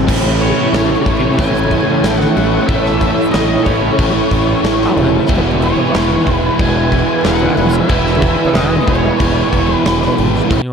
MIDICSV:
0, 0, Header, 1, 7, 480
1, 0, Start_track
1, 0, Key_signature, 4, "major"
1, 0, Tempo, 652174
1, 58, Time_signature, 4, 2, 24, 8
1, 7816, End_track
2, 0, Start_track
2, 0, Title_t, "Lead electric guitar"
2, 0, Program_c, 0, 29
2, 303, Note_on_c, 0, 73, 97
2, 1011, Note_on_c, 0, 80, 107
2, 1040, Note_off_c, 0, 73, 0
2, 1483, Note_off_c, 0, 80, 0
2, 1486, Note_on_c, 0, 78, 92
2, 1961, Note_on_c, 0, 76, 95
2, 1983, Note_off_c, 0, 78, 0
2, 2439, Note_off_c, 0, 76, 0
2, 2442, Note_on_c, 0, 75, 89
2, 2679, Note_off_c, 0, 75, 0
2, 2682, Note_on_c, 0, 73, 91
2, 3616, Note_off_c, 0, 73, 0
2, 4148, Note_on_c, 0, 73, 101
2, 4664, Note_off_c, 0, 73, 0
2, 4664, Note_on_c, 0, 71, 101
2, 4861, Note_on_c, 0, 80, 107
2, 4880, Note_off_c, 0, 71, 0
2, 5335, Note_off_c, 0, 80, 0
2, 5338, Note_on_c, 0, 78, 101
2, 5706, Note_off_c, 0, 78, 0
2, 5706, Note_on_c, 0, 76, 101
2, 5812, Note_off_c, 0, 76, 0
2, 5812, Note_on_c, 0, 76, 94
2, 6288, Note_off_c, 0, 76, 0
2, 6291, Note_on_c, 0, 75, 87
2, 6528, Note_off_c, 0, 75, 0
2, 6531, Note_on_c, 0, 73, 84
2, 7164, Note_off_c, 0, 73, 0
2, 7164, Note_on_c, 0, 71, 84
2, 7465, Note_off_c, 0, 71, 0
2, 7816, End_track
3, 0, Start_track
3, 0, Title_t, "Analog synth pad"
3, 0, Program_c, 1, 89
3, 62, Note_on_c, 1, 69, 88
3, 65, Note_on_c, 1, 73, 76
3, 67, Note_on_c, 1, 64, 76
3, 3862, Note_off_c, 1, 69, 0
3, 3864, Note_off_c, 1, 73, 0
3, 3895, Note_on_c, 1, 71, 71
3, 3897, Note_on_c, 1, 80, 81
3, 7708, Note_off_c, 1, 71, 0
3, 7709, Note_off_c, 1, 80, 0
3, 7710, Note_off_c, 1, 64, 0
3, 7725, Note_on_c, 1, 73, 74
3, 7726, Note_on_c, 1, 69, 89
3, 7727, Note_on_c, 1, 64, 78
3, 7816, Note_off_c, 1, 64, 0
3, 7816, Note_off_c, 1, 69, 0
3, 7816, Note_off_c, 1, 73, 0
3, 7816, End_track
4, 0, Start_track
4, 0, Title_t, "Overdriven electric guitar"
4, 0, Program_c, 2, 29
4, 52, Note_on_c, 2, 45, 97
4, 60, Note_on_c, 2, 52, 109
4, 63, Note_on_c, 2, 57, 107
4, 70, Note_on_c, 2, 61, 107
4, 73, Note_on_c, 2, 64, 111
4, 532, Note_off_c, 2, 52, 0
4, 535, Note_on_c, 2, 52, 70
4, 540, Note_off_c, 2, 57, 0
4, 543, Note_on_c, 2, 57, 77
4, 545, Note_off_c, 2, 61, 0
4, 548, Note_on_c, 2, 61, 84
4, 552, Note_off_c, 2, 64, 0
4, 555, Note_on_c, 2, 64, 83
4, 1012, Note_off_c, 2, 45, 0
4, 1015, Note_on_c, 2, 45, 99
4, 1017, Note_off_c, 2, 52, 0
4, 1018, Note_off_c, 2, 57, 0
4, 1020, Note_on_c, 2, 52, 88
4, 1021, Note_off_c, 2, 61, 0
4, 1027, Note_on_c, 2, 57, 97
4, 1029, Note_off_c, 2, 64, 0
4, 1029, Note_on_c, 2, 61, 98
4, 1032, Note_on_c, 2, 64, 107
4, 1492, Note_off_c, 2, 52, 0
4, 1493, Note_off_c, 2, 57, 0
4, 1495, Note_on_c, 2, 52, 66
4, 1498, Note_off_c, 2, 61, 0
4, 1501, Note_on_c, 2, 57, 70
4, 1507, Note_on_c, 2, 61, 79
4, 1509, Note_off_c, 2, 64, 0
4, 1512, Note_on_c, 2, 64, 88
4, 1733, Note_off_c, 2, 45, 0
4, 1974, Note_on_c, 2, 45, 102
4, 1976, Note_off_c, 2, 52, 0
4, 1978, Note_off_c, 2, 57, 0
4, 1979, Note_on_c, 2, 52, 104
4, 1983, Note_off_c, 2, 61, 0
4, 1987, Note_on_c, 2, 57, 111
4, 1991, Note_on_c, 2, 61, 102
4, 1992, Note_off_c, 2, 64, 0
4, 1995, Note_on_c, 2, 64, 111
4, 2444, Note_off_c, 2, 52, 0
4, 2447, Note_off_c, 2, 57, 0
4, 2447, Note_on_c, 2, 52, 75
4, 2455, Note_off_c, 2, 61, 0
4, 2456, Note_on_c, 2, 57, 77
4, 2464, Note_on_c, 2, 61, 83
4, 2467, Note_off_c, 2, 64, 0
4, 2470, Note_on_c, 2, 64, 90
4, 2692, Note_off_c, 2, 45, 0
4, 2927, Note_on_c, 2, 45, 96
4, 2928, Note_off_c, 2, 52, 0
4, 2930, Note_off_c, 2, 57, 0
4, 2931, Note_on_c, 2, 52, 90
4, 2934, Note_off_c, 2, 61, 0
4, 2939, Note_on_c, 2, 57, 99
4, 2941, Note_off_c, 2, 64, 0
4, 2943, Note_on_c, 2, 61, 105
4, 2944, Note_on_c, 2, 64, 99
4, 3405, Note_off_c, 2, 57, 0
4, 3407, Note_off_c, 2, 52, 0
4, 3410, Note_on_c, 2, 52, 73
4, 3412, Note_off_c, 2, 61, 0
4, 3414, Note_on_c, 2, 57, 75
4, 3421, Note_on_c, 2, 61, 81
4, 3425, Note_off_c, 2, 64, 0
4, 3428, Note_on_c, 2, 64, 80
4, 3648, Note_off_c, 2, 45, 0
4, 3877, Note_off_c, 2, 57, 0
4, 3881, Note_off_c, 2, 61, 0
4, 3882, Note_off_c, 2, 52, 0
4, 3885, Note_on_c, 2, 52, 114
4, 3894, Note_on_c, 2, 56, 113
4, 3899, Note_on_c, 2, 59, 126
4, 3902, Note_off_c, 2, 64, 0
4, 3905, Note_on_c, 2, 64, 121
4, 4371, Note_off_c, 2, 52, 0
4, 4373, Note_on_c, 2, 52, 72
4, 4377, Note_off_c, 2, 56, 0
4, 4380, Note_on_c, 2, 56, 81
4, 4384, Note_off_c, 2, 59, 0
4, 4387, Note_on_c, 2, 59, 84
4, 4389, Note_off_c, 2, 64, 0
4, 4392, Note_on_c, 2, 64, 89
4, 4850, Note_off_c, 2, 52, 0
4, 4853, Note_on_c, 2, 52, 95
4, 4855, Note_off_c, 2, 56, 0
4, 4859, Note_off_c, 2, 59, 0
4, 4864, Note_on_c, 2, 56, 94
4, 4868, Note_on_c, 2, 59, 94
4, 4870, Note_off_c, 2, 64, 0
4, 4873, Note_on_c, 2, 64, 107
4, 5331, Note_off_c, 2, 52, 0
4, 5333, Note_off_c, 2, 56, 0
4, 5334, Note_on_c, 2, 52, 76
4, 5336, Note_off_c, 2, 59, 0
4, 5342, Note_on_c, 2, 56, 80
4, 5344, Note_on_c, 2, 59, 72
4, 5349, Note_off_c, 2, 64, 0
4, 5352, Note_on_c, 2, 64, 85
4, 5811, Note_off_c, 2, 56, 0
4, 5812, Note_off_c, 2, 52, 0
4, 5815, Note_on_c, 2, 52, 107
4, 5820, Note_off_c, 2, 59, 0
4, 5820, Note_on_c, 2, 56, 102
4, 5829, Note_on_c, 2, 59, 108
4, 5830, Note_off_c, 2, 64, 0
4, 5833, Note_on_c, 2, 64, 123
4, 6292, Note_off_c, 2, 52, 0
4, 6293, Note_off_c, 2, 56, 0
4, 6295, Note_on_c, 2, 52, 81
4, 6301, Note_off_c, 2, 59, 0
4, 6302, Note_on_c, 2, 56, 77
4, 6310, Note_on_c, 2, 59, 84
4, 6311, Note_off_c, 2, 64, 0
4, 6314, Note_on_c, 2, 64, 80
4, 6763, Note_off_c, 2, 52, 0
4, 6766, Note_off_c, 2, 56, 0
4, 6766, Note_on_c, 2, 52, 83
4, 6770, Note_off_c, 2, 59, 0
4, 6775, Note_on_c, 2, 56, 90
4, 6778, Note_on_c, 2, 59, 89
4, 6781, Note_off_c, 2, 64, 0
4, 6784, Note_on_c, 2, 64, 100
4, 7241, Note_off_c, 2, 52, 0
4, 7244, Note_off_c, 2, 56, 0
4, 7244, Note_on_c, 2, 52, 82
4, 7247, Note_off_c, 2, 59, 0
4, 7253, Note_on_c, 2, 56, 72
4, 7255, Note_on_c, 2, 59, 70
4, 7259, Note_off_c, 2, 64, 0
4, 7262, Note_on_c, 2, 64, 85
4, 7720, Note_off_c, 2, 56, 0
4, 7722, Note_off_c, 2, 59, 0
4, 7726, Note_on_c, 2, 45, 101
4, 7729, Note_off_c, 2, 52, 0
4, 7732, Note_on_c, 2, 52, 106
4, 7736, Note_on_c, 2, 57, 112
4, 7741, Note_on_c, 2, 61, 109
4, 7744, Note_off_c, 2, 64, 0
4, 7747, Note_on_c, 2, 64, 115
4, 7816, Note_off_c, 2, 45, 0
4, 7816, Note_off_c, 2, 52, 0
4, 7816, Note_off_c, 2, 57, 0
4, 7816, Note_off_c, 2, 61, 0
4, 7816, Note_off_c, 2, 64, 0
4, 7816, End_track
5, 0, Start_track
5, 0, Title_t, "Overdriven electric guitar"
5, 0, Program_c, 3, 29
5, 54, Note_on_c, 3, 45, 88
5, 60, Note_on_c, 3, 52, 96
5, 65, Note_on_c, 3, 57, 95
5, 69, Note_on_c, 3, 61, 101
5, 74, Note_on_c, 3, 64, 90
5, 764, Note_off_c, 3, 64, 0
5, 767, Note_on_c, 3, 64, 88
5, 774, Note_off_c, 3, 61, 0
5, 777, Note_on_c, 3, 61, 80
5, 778, Note_off_c, 3, 57, 0
5, 779, Note_off_c, 3, 52, 0
5, 781, Note_on_c, 3, 57, 76
5, 782, Note_on_c, 3, 52, 80
5, 786, Note_off_c, 3, 45, 0
5, 789, Note_on_c, 3, 45, 71
5, 1959, Note_off_c, 3, 61, 0
5, 1961, Note_off_c, 3, 57, 0
5, 1962, Note_off_c, 3, 45, 0
5, 1970, Note_on_c, 3, 45, 88
5, 1975, Note_off_c, 3, 52, 0
5, 1978, Note_on_c, 3, 52, 84
5, 1982, Note_on_c, 3, 57, 86
5, 1986, Note_on_c, 3, 61, 97
5, 1987, Note_off_c, 3, 64, 0
5, 1989, Note_on_c, 3, 64, 103
5, 2676, Note_off_c, 3, 45, 0
5, 2682, Note_off_c, 3, 57, 0
5, 2683, Note_off_c, 3, 61, 0
5, 2690, Note_off_c, 3, 64, 0
5, 2693, Note_on_c, 3, 64, 88
5, 2696, Note_on_c, 3, 61, 87
5, 2703, Note_on_c, 3, 57, 78
5, 2705, Note_off_c, 3, 52, 0
5, 2708, Note_on_c, 3, 52, 81
5, 2711, Note_on_c, 3, 45, 71
5, 3878, Note_off_c, 3, 61, 0
5, 3881, Note_off_c, 3, 57, 0
5, 3882, Note_on_c, 3, 40, 91
5, 3884, Note_off_c, 3, 45, 0
5, 3887, Note_on_c, 3, 47, 103
5, 3889, Note_off_c, 3, 52, 0
5, 3892, Note_on_c, 3, 52, 94
5, 3896, Note_on_c, 3, 56, 86
5, 3899, Note_off_c, 3, 64, 0
5, 3899, Note_on_c, 3, 59, 107
5, 3901, Note_on_c, 3, 64, 106
5, 4594, Note_off_c, 3, 47, 0
5, 4603, Note_off_c, 3, 64, 0
5, 4606, Note_on_c, 3, 64, 92
5, 4607, Note_off_c, 3, 59, 0
5, 4609, Note_off_c, 3, 56, 0
5, 4610, Note_on_c, 3, 59, 83
5, 4612, Note_on_c, 3, 56, 94
5, 4614, Note_off_c, 3, 52, 0
5, 4617, Note_on_c, 3, 52, 82
5, 4618, Note_off_c, 3, 40, 0
5, 4619, Note_on_c, 3, 47, 78
5, 4621, Note_on_c, 3, 40, 71
5, 5791, Note_off_c, 3, 40, 0
5, 5794, Note_off_c, 3, 47, 0
5, 5796, Note_off_c, 3, 59, 0
5, 5797, Note_off_c, 3, 56, 0
5, 5800, Note_on_c, 3, 40, 97
5, 5802, Note_on_c, 3, 47, 94
5, 5805, Note_off_c, 3, 52, 0
5, 5808, Note_on_c, 3, 52, 91
5, 5811, Note_on_c, 3, 56, 94
5, 5817, Note_off_c, 3, 64, 0
5, 5817, Note_on_c, 3, 59, 101
5, 5820, Note_on_c, 3, 64, 95
5, 6512, Note_off_c, 3, 40, 0
5, 6513, Note_off_c, 3, 47, 0
5, 6516, Note_off_c, 3, 59, 0
5, 6518, Note_off_c, 3, 56, 0
5, 6520, Note_off_c, 3, 64, 0
5, 6523, Note_on_c, 3, 64, 89
5, 6525, Note_on_c, 3, 59, 82
5, 6529, Note_off_c, 3, 52, 0
5, 6529, Note_on_c, 3, 56, 85
5, 6532, Note_on_c, 3, 52, 87
5, 6538, Note_on_c, 3, 47, 77
5, 6543, Note_on_c, 3, 40, 73
5, 7717, Note_off_c, 3, 47, 0
5, 7717, Note_off_c, 3, 59, 0
5, 7719, Note_off_c, 3, 56, 0
5, 7720, Note_on_c, 3, 45, 82
5, 7724, Note_off_c, 3, 52, 0
5, 7726, Note_off_c, 3, 40, 0
5, 7727, Note_on_c, 3, 52, 88
5, 7736, Note_on_c, 3, 57, 89
5, 7739, Note_on_c, 3, 61, 92
5, 7742, Note_off_c, 3, 64, 0
5, 7745, Note_on_c, 3, 64, 90
5, 7816, Note_off_c, 3, 45, 0
5, 7816, Note_off_c, 3, 52, 0
5, 7816, Note_off_c, 3, 57, 0
5, 7816, Note_off_c, 3, 61, 0
5, 7816, Note_off_c, 3, 64, 0
5, 7816, End_track
6, 0, Start_track
6, 0, Title_t, "Fingered electric bass"
6, 0, Program_c, 4, 33
6, 63, Note_on_c, 4, 33, 97
6, 372, Note_off_c, 4, 33, 0
6, 539, Note_on_c, 4, 33, 95
6, 694, Note_off_c, 4, 33, 0
6, 781, Note_on_c, 4, 33, 81
6, 935, Note_off_c, 4, 33, 0
6, 1024, Note_on_c, 4, 33, 103
6, 1332, Note_off_c, 4, 33, 0
6, 1498, Note_on_c, 4, 33, 97
6, 1652, Note_off_c, 4, 33, 0
6, 1740, Note_on_c, 4, 33, 99
6, 1893, Note_off_c, 4, 33, 0
6, 1977, Note_on_c, 4, 33, 98
6, 2286, Note_off_c, 4, 33, 0
6, 2458, Note_on_c, 4, 33, 90
6, 2612, Note_off_c, 4, 33, 0
6, 2699, Note_on_c, 4, 33, 87
6, 2852, Note_off_c, 4, 33, 0
6, 2936, Note_on_c, 4, 33, 101
6, 3090, Note_off_c, 4, 33, 0
6, 3175, Note_on_c, 4, 33, 95
6, 3329, Note_off_c, 4, 33, 0
6, 3414, Note_on_c, 4, 33, 86
6, 3568, Note_off_c, 4, 33, 0
6, 3655, Note_on_c, 4, 28, 100
6, 3809, Note_off_c, 4, 28, 0
6, 3898, Note_on_c, 4, 28, 103
6, 4207, Note_off_c, 4, 28, 0
6, 4378, Note_on_c, 4, 28, 107
6, 4531, Note_off_c, 4, 28, 0
6, 4616, Note_on_c, 4, 28, 86
6, 4770, Note_off_c, 4, 28, 0
6, 4855, Note_on_c, 4, 28, 109
6, 5165, Note_off_c, 4, 28, 0
6, 5340, Note_on_c, 4, 28, 86
6, 5493, Note_off_c, 4, 28, 0
6, 5577, Note_on_c, 4, 28, 95
6, 5731, Note_off_c, 4, 28, 0
6, 5816, Note_on_c, 4, 28, 99
6, 6126, Note_off_c, 4, 28, 0
6, 6293, Note_on_c, 4, 28, 94
6, 6448, Note_off_c, 4, 28, 0
6, 6533, Note_on_c, 4, 28, 89
6, 6689, Note_off_c, 4, 28, 0
6, 6776, Note_on_c, 4, 28, 109
6, 6931, Note_off_c, 4, 28, 0
6, 7016, Note_on_c, 4, 28, 92
6, 7171, Note_off_c, 4, 28, 0
6, 7254, Note_on_c, 4, 28, 88
6, 7410, Note_off_c, 4, 28, 0
6, 7498, Note_on_c, 4, 32, 96
6, 7653, Note_off_c, 4, 32, 0
6, 7736, Note_on_c, 4, 33, 98
6, 7816, Note_off_c, 4, 33, 0
6, 7816, End_track
7, 0, Start_track
7, 0, Title_t, "Drums"
7, 63, Note_on_c, 9, 36, 113
7, 64, Note_on_c, 9, 49, 123
7, 64, Note_on_c, 9, 57, 78
7, 136, Note_off_c, 9, 36, 0
7, 138, Note_off_c, 9, 49, 0
7, 138, Note_off_c, 9, 57, 0
7, 303, Note_on_c, 9, 57, 59
7, 377, Note_off_c, 9, 57, 0
7, 544, Note_on_c, 9, 57, 74
7, 548, Note_on_c, 9, 38, 105
7, 618, Note_off_c, 9, 57, 0
7, 622, Note_off_c, 9, 38, 0
7, 782, Note_on_c, 9, 36, 90
7, 786, Note_on_c, 9, 57, 63
7, 856, Note_off_c, 9, 36, 0
7, 860, Note_off_c, 9, 57, 0
7, 1021, Note_on_c, 9, 36, 124
7, 1024, Note_on_c, 9, 57, 77
7, 1095, Note_off_c, 9, 36, 0
7, 1097, Note_off_c, 9, 57, 0
7, 1259, Note_on_c, 9, 36, 78
7, 1261, Note_on_c, 9, 57, 63
7, 1333, Note_off_c, 9, 36, 0
7, 1334, Note_off_c, 9, 57, 0
7, 1499, Note_on_c, 9, 57, 79
7, 1503, Note_on_c, 9, 38, 109
7, 1572, Note_off_c, 9, 57, 0
7, 1577, Note_off_c, 9, 38, 0
7, 1624, Note_on_c, 9, 38, 34
7, 1698, Note_off_c, 9, 38, 0
7, 1741, Note_on_c, 9, 57, 64
7, 1814, Note_off_c, 9, 57, 0
7, 1978, Note_on_c, 9, 36, 121
7, 1979, Note_on_c, 9, 57, 79
7, 2051, Note_off_c, 9, 36, 0
7, 2053, Note_off_c, 9, 57, 0
7, 2102, Note_on_c, 9, 38, 31
7, 2176, Note_off_c, 9, 38, 0
7, 2216, Note_on_c, 9, 36, 91
7, 2217, Note_on_c, 9, 57, 70
7, 2290, Note_off_c, 9, 36, 0
7, 2290, Note_off_c, 9, 57, 0
7, 2454, Note_on_c, 9, 57, 86
7, 2459, Note_on_c, 9, 38, 113
7, 2528, Note_off_c, 9, 57, 0
7, 2533, Note_off_c, 9, 38, 0
7, 2695, Note_on_c, 9, 57, 62
7, 2696, Note_on_c, 9, 36, 89
7, 2769, Note_off_c, 9, 36, 0
7, 2769, Note_off_c, 9, 57, 0
7, 2935, Note_on_c, 9, 57, 92
7, 2936, Note_on_c, 9, 36, 124
7, 3009, Note_off_c, 9, 36, 0
7, 3009, Note_off_c, 9, 57, 0
7, 3174, Note_on_c, 9, 36, 77
7, 3174, Note_on_c, 9, 57, 65
7, 3248, Note_off_c, 9, 36, 0
7, 3248, Note_off_c, 9, 57, 0
7, 3416, Note_on_c, 9, 57, 82
7, 3421, Note_on_c, 9, 38, 107
7, 3490, Note_off_c, 9, 57, 0
7, 3494, Note_off_c, 9, 38, 0
7, 3542, Note_on_c, 9, 38, 31
7, 3616, Note_off_c, 9, 38, 0
7, 3659, Note_on_c, 9, 57, 63
7, 3733, Note_off_c, 9, 57, 0
7, 3895, Note_on_c, 9, 36, 111
7, 3896, Note_on_c, 9, 57, 83
7, 3969, Note_off_c, 9, 36, 0
7, 3970, Note_off_c, 9, 57, 0
7, 4137, Note_on_c, 9, 57, 65
7, 4210, Note_off_c, 9, 57, 0
7, 4374, Note_on_c, 9, 57, 76
7, 4378, Note_on_c, 9, 38, 107
7, 4448, Note_off_c, 9, 57, 0
7, 4452, Note_off_c, 9, 38, 0
7, 4614, Note_on_c, 9, 36, 91
7, 4617, Note_on_c, 9, 57, 62
7, 4687, Note_off_c, 9, 36, 0
7, 4690, Note_off_c, 9, 57, 0
7, 4852, Note_on_c, 9, 57, 83
7, 4853, Note_on_c, 9, 36, 113
7, 4926, Note_off_c, 9, 57, 0
7, 4927, Note_off_c, 9, 36, 0
7, 5093, Note_on_c, 9, 36, 76
7, 5093, Note_on_c, 9, 57, 61
7, 5167, Note_off_c, 9, 36, 0
7, 5167, Note_off_c, 9, 57, 0
7, 5330, Note_on_c, 9, 57, 77
7, 5335, Note_on_c, 9, 38, 101
7, 5404, Note_off_c, 9, 57, 0
7, 5408, Note_off_c, 9, 38, 0
7, 5571, Note_on_c, 9, 57, 61
7, 5645, Note_off_c, 9, 57, 0
7, 5807, Note_on_c, 9, 57, 83
7, 5812, Note_on_c, 9, 36, 117
7, 5880, Note_off_c, 9, 57, 0
7, 5885, Note_off_c, 9, 36, 0
7, 5934, Note_on_c, 9, 38, 32
7, 6008, Note_off_c, 9, 38, 0
7, 6048, Note_on_c, 9, 57, 66
7, 6052, Note_on_c, 9, 36, 89
7, 6122, Note_off_c, 9, 57, 0
7, 6125, Note_off_c, 9, 36, 0
7, 6291, Note_on_c, 9, 57, 83
7, 6295, Note_on_c, 9, 38, 111
7, 6364, Note_off_c, 9, 57, 0
7, 6369, Note_off_c, 9, 38, 0
7, 6531, Note_on_c, 9, 57, 70
7, 6532, Note_on_c, 9, 36, 88
7, 6605, Note_off_c, 9, 57, 0
7, 6606, Note_off_c, 9, 36, 0
7, 6770, Note_on_c, 9, 57, 91
7, 6772, Note_on_c, 9, 36, 117
7, 6844, Note_off_c, 9, 57, 0
7, 6846, Note_off_c, 9, 36, 0
7, 7012, Note_on_c, 9, 36, 76
7, 7012, Note_on_c, 9, 57, 71
7, 7085, Note_off_c, 9, 57, 0
7, 7086, Note_off_c, 9, 36, 0
7, 7253, Note_on_c, 9, 57, 81
7, 7257, Note_on_c, 9, 38, 101
7, 7327, Note_off_c, 9, 57, 0
7, 7331, Note_off_c, 9, 38, 0
7, 7379, Note_on_c, 9, 38, 31
7, 7452, Note_off_c, 9, 38, 0
7, 7493, Note_on_c, 9, 57, 71
7, 7567, Note_off_c, 9, 57, 0
7, 7732, Note_on_c, 9, 57, 90
7, 7733, Note_on_c, 9, 36, 119
7, 7806, Note_off_c, 9, 57, 0
7, 7807, Note_off_c, 9, 36, 0
7, 7816, End_track
0, 0, End_of_file